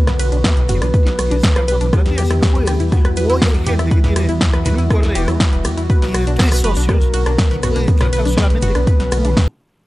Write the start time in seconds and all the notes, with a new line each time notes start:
Already playing: D3 F#3 B3 F#4 B4
0.07 B1 B4, cross-stick, snare, closed hi-hat, mid tom, shaker
0.19 B1 B4, closed hi-hat, ride, shaker
0.32 B1 D4, closed hi-hat, shaker
0.44 B3, kick, cross-stick, snare, closed hi-hat, mid tom, shaker
0.57 B1, closed hi-hat, shaker
0.69 F#1 F#4, closed hi-hat, mid tom, ride, shaker
0.82 B1 D4, cross-stick, closed hi-hat, shaker
0.94 B4, kick, closed hi-hat, shaker
1.06 B1 B4, snare, closed hi-hat, shaker
1.18 B1 F#4, cross-stick, closed hi-hat, ride, shaker
1.31 B1 D4, closed hi-hat, shaker
1.43 B3, kick, snare, closed hi-hat, shaker
1.55 B1 B4, cross-stick, closed hi-hat, shaker
1.68 B1 B4, closed hi-hat, ride, shaker
1.81 B1 D4, closed hi-hat, shaker
1.93 E3 G3 B3 E4 G4, kick, cross-stick, closed hi-hat, shaker
2.05 E2, snare, closed hi-hat, shaker
2.18 E2 G4, closed hi-hat, ride, shaker
2.30 E2 E4, cross-stick, closed hi-hat, shaker
2.42 B4, kick, snare, closed hi-hat, shaker
2.55 E2 B4, closed hi-hat, shaker
2.66 D2 G4, cross-stick, closed hi-hat, ride, shaker
2.80 E2 E4, closed hi-hat, shaker
2.92 B3 F#4, kick, closed hi-hat, mid tom, shaker
3.05 E2 B4, cross-stick, closed hi-hat, shaker
3.16 E2 B4, closed hi-hat, ride, shaker
3.29 E2 E4, closed hi-hat, shaker
3.42 B3, kick, cross-stick, snare, closed hi-hat, shaker
3.54 E2, closed hi-hat, shaker
3.66 E2 E4 G4, closed hi-hat, mid tom, ride, shaker
3.79 E2 E4, cross-stick, closed hi-hat, shaker
3.91 F#4 B4, kick, closed hi-hat, shaker
4.04 E2 B4, snare, closed hi-hat, mid tom, shaker
4.16 E2 G4, cross-stick, closed hi-hat, ride, shaker
4.28 E2 E4, closed hi-hat, shaker
4.41 B3, kick, snare, closed hi-hat, mid tom, shaker
4.54 E2 B4, cross-stick, closed hi-hat, shaker
4.65 D2 B4, closed hi-hat, mid tom, ride, shaker
4.78 E2 E4, closed hi-hat, shaker
4.91 B3, kick, cross-stick, closed hi-hat, shaker
5.03 E2, snare, closed hi-hat, shaker
5.15 E1 G4, closed hi-hat, ride, shaker
5.28 E2 E4, cross-stick, closed hi-hat, shaker
5.40 B4, kick, snare, closed hi-hat, shaker
5.53 E1 B4, closed hi-hat, shaker
5.65 E2 G4, cross-stick, closed hi-hat, ride, shaker
5.78 E2 E4, closed hi-hat, shaker
5.90 D3 F#3 F#4 B4, kick, closed hi-hat, shaker
6.02 B1 B4, snare, closed hi-hat, shaker
6.14 B1 F#4, cross-stick, closed hi-hat, ride, shaker
6.27 B1 D4, closed hi-hat, shaker
6.39 B3, kick, snare, closed hi-hat, shaker
6.52 B1 B4, cross-stick, closed hi-hat, shaker
6.64 F#1 B4, closed hi-hat, ride, shaker
6.77 B1 D4, closed hi-hat, shaker
6.89 B3 A#4, kick, cross-stick, closed hi-hat, mid tom, shaker
7.02 B1, closed hi-hat, shaker
7.14 B1 F#4, closed hi-hat, ride, shaker
7.26 B1 D4, cross-stick, closed hi-hat, shaker
7.38 B4, kick, snare, closed hi-hat, shaker
7.51 B1 B4, closed hi-hat, shaker
7.63 B1 F#4 B4, cross-stick, closed hi-hat, mid tom, ride, shaker
7.76 B1 D4, closed hi-hat, shaker
7.88 B3 C#4, kick, closed hi-hat, shaker
8.00 B1 B4, cross-stick, snare, closed hi-hat, mid tom, shaker
8.13 B1 B4, closed hi-hat, ride, shaker
8.25 B1 D4, closed hi-hat, shaker
8.38 B3, kick, cross-stick, snare, closed hi-hat, mid tom, shaker
8.50 B1, closed hi-hat, shaker
8.62 F#1 F#4, closed hi-hat, mid tom, ride, shaker
8.75 B1 D4, cross-stick, closed hi-hat, shaker
8.87 B4, kick, closed hi-hat, shaker
9.00 B1 B4, snare, closed hi-hat, shaker
9.12 B1 F#4, cross-stick, closed hi-hat, ride, shaker
9.25 B1 D4, closed hi-hat, shaker
9.37 B3, kick, snare, closed hi-hat, shaker